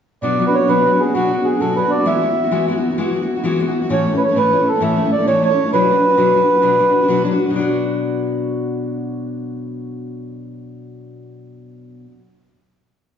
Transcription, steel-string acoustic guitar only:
0.22 B2 F#3 B3 D4 F#4
0.39 F#3 B3 D4 F#4
0.46 B3 D4 F#4
0.60 B3 D4 F#4
0.68 B2 F#3 B3 D4 F#4
0.85 F#3 B3 D4 F#4
0.92 B3 D4 F#4
1.07 B3 D4 F#4
1.14 B2 F#3 B3 D4 F#4
1.31 F#3 B3 D4 F#4
1.38 B3 D4 F#4
1.53 B3 D4 F#4
1.60 B2 F#3 B3 D4 F#4
1.77 F#3 B3 D4 F#4
1.85 B3 D4 F#4
1.99 B3 D4 F#4
2.06 E3 G#3 B3 E4 F#4
2.21 G#3 B3 E4 F#4
2.29 B3 E4 F#4
2.44 B3 E4 F#4
2.51 E3 G#3 B3 E4 F#4
2.68 G#3 B3 E4 F#4
2.76 B3 E4 F#4
2.90 B3 E4 F#4
2.98 E3 G#3 B3 E4 F#4
3.13 G#3 B3 E4 F#4
3.22 B3 E4 F#4
3.36 B3 E4 F#4
3.44 E3 G#3 B3 E4 F#4
3.60 G#3 B3 E4 F#4
3.68 B3 E4 F#4
3.82 B3 E4 F#4
3.89 A2 E3 A3 C#4 E4 A4
4.06 A3 C#4 E4 A4
4.13 A3 C#4 E4 A4
4.28 A3 C#4 E4 A4
4.35 A2 E3 A3 C#4 E4 A4
4.52 A3 C#4 E4 A4
4.58 A3 C#4 E4 A4
4.74 A3 C#4 E4 A4
4.80 A2 E3 A3 C#4 E4 A4
4.96 A3 C#4 E4 A4
5.04 A3 C#4 E4 A4
5.19 A3 C#4 E4 A4
5.27 A2 E3 A3 C#4 E4 A4
5.42 A3 C#4 E4 A4
5.51 A3 C#4 E4 A4
5.65 A3 C#4 E4 A4
5.73 B2 F#3 D4 F#4 B4
5.89 F#3 D4 F#4 B4
5.96 D4 F#4 B4
6.09 D4 F#4 B4
6.17 B2 F#3 D4 F#4 B4
6.33 F#3 D4 F#4 B4
6.40 D4 F#4 B4
6.55 D4 F#4 B4
6.62 B2 F#3 D4 F#4 B4
6.78 F#3 D4 F#4 B4
6.86 D4 F#4 B4
7.01 D4 F#4 B4
7.08 B2 F#3 D4 F#4 B4
7.23 F#3 D4 F#4 B4
7.31 D4 F#4 B4
7.46 D4 F#4 B4
7.51 B2 F#3
7.56 D4 F#4
7.61 B4

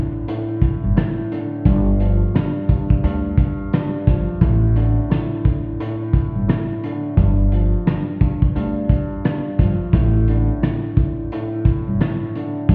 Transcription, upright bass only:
0.84 G1
1.65 G1
3.03 D2
4.07 G1
4.41 A1
6.36 G1
7.17 G1
8.56 D2
9.59 G1
9.93 A1
11.88 G1
12.69 G1

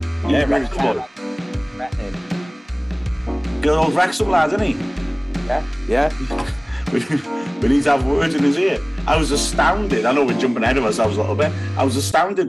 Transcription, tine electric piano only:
Already playing: G#3 B3 D4 F4
0.23 G#3 B3 D4 F4
1.16 G#3 B3 D4 B4
3.27 A#3 C#4 D#4 F#4
4.20 A#3 C#4 D#4 F#4
6.30 A#3 C#4 D#4 F#4
7.24 A#3 C#4 D#4 A#4
9.33 A3 C4 D4 F4
10.26 A3 C4 D4 F4

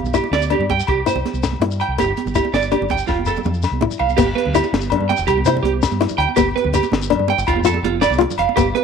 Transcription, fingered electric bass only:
0.03 B1
0.31 D2
0.59 G2
0.88 C2
1.15 C2
1.33 C2
1.60 G2
1.88 C2
1.99 G1
2.25 G1
2.53 G1
2.81 G1
3.09 F1
3.45 F2
3.71 C2
4.00 C2
4.18 G1
4.46 D2
4.72 G1
4.92 G2
5.19 E1
5.28 C2
5.45 C3
5.63 C2
5.91 G2
6.18 D2
6.38 G1
6.64 D2
6.92 G1
7.11 G2
7.38 G1
7.48 F1
7.63 F2
7.82 F1
8.10 C2
8.38 F1
8.57 G1

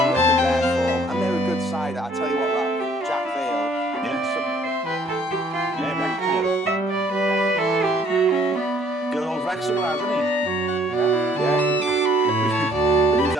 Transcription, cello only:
Already playing: C3
0.16 E2
0.63 F2
1.12 G2
2.11 A4
2.80 G4
3.02 F4
3.25 E4
3.48 D4
3.96 D5
4.63 C5
4.86 B4
5.09 A4
5.31 G4
5.52 F4
5.75 E4
6.21 A#4
6.43 C#5
6.66 E5
6.90 D5
7.12 B4
7.58 A4
7.82 G4
8.07 F#4
8.31 C#4
8.56 B3
9.54 B2
9.99 B3
10.46 F#2
10.91 B2
11.36 D3
11.82 D4
12.28 A2
12.73 D2
13.18 E2

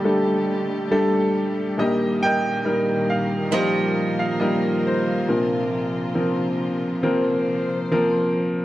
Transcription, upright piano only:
Already playing: A#1 A#2 D3 G3 A3 D4 G4 A4 D5 D#5 G5
0.04 G3 A3 D4 A4
0.91 G3 A3 D4 A4
1.77 A#1 A#2 G3 A#3 D#4 A#4 D#5
1.81 G4
2.23 A#4 D#5 G5
2.65 G3 A#3 D#4 A#4
3.10 F5
3.52 G3 A#3 D#4 A#4 D#5
3.56 G4 A#4
4.19 F5
4.40 G3 A#3 D#4 A#4 D#5
4.87 C5
5.28 A#1 A#2 F3 A#3 C4 F4 A#4
6.15 F3 A#3 C4 A#4
7.03 F3 A#3 C4 A#4
7.91 F3 A#3 C4 A#4

